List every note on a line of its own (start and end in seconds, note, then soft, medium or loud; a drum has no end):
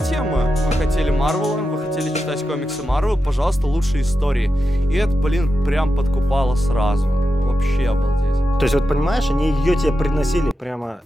0.00 2.88 D#3 medium
0.00 4.53 D#4 medium
0.00 4.83 F#4 medium
0.00 3.95 C#5 medium
0.35 1.04 D#1 medium
0.56 cabasa medium
0.71 kick loud
0.71 cross-stick medium
0.71 cabasa medium
1.07 1.26 D#1 loud
1.28 cabasa medium
1.44 cabasa medium
2.00 cabasa medium
2.15 cross-stick medium
2.15 cabasa medium
2.73 cabasa medium
2.88 8.63 F#1 medium
2.88 8.66 F#3 medium
2.88 10.51 C#4 medium
2.88 10.51 C#5 medium
3.11 10.51 G#4 medium
3.21 9.82 A#4 medium
3.46 9.71 C#4 medium
8.66 10.51 D#1 medium
8.66 10.51 D#3 medium
8.98 10.51 F#4 medium
9.05 10.51 D#4 medium
9.78 10.51 C#5 medium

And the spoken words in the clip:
тема. Вы хотели Марвела, вы хотели читать комиксы Марвел, пожалуйста, лучшие истории. И это, блин, прям подкупало сразу. Вообще обалдеть. То есть, вот понимаешь, они ее тебе приносили прямо,